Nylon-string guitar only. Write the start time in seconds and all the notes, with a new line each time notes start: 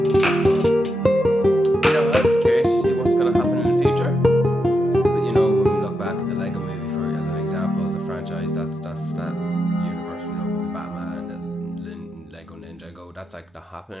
Already playing: G4
0.14 G4
0.25 F4
0.45 G4
0.64 A#4
1.05 C5
1.25 A#4
1.44 G4
1.74 G#4
1.85 A#4
2.15 C5
2.25 A#4
2.45 A#4
2.65 F4
2.84 G4
3.05 F4
3.35 F4
3.44 D#4
3.65 F4
3.85 G#4
4.25 A#4
4.45 G#4
4.65 F4
4.95 G4
5.05 G#4
5.35 G4
5.65 G#4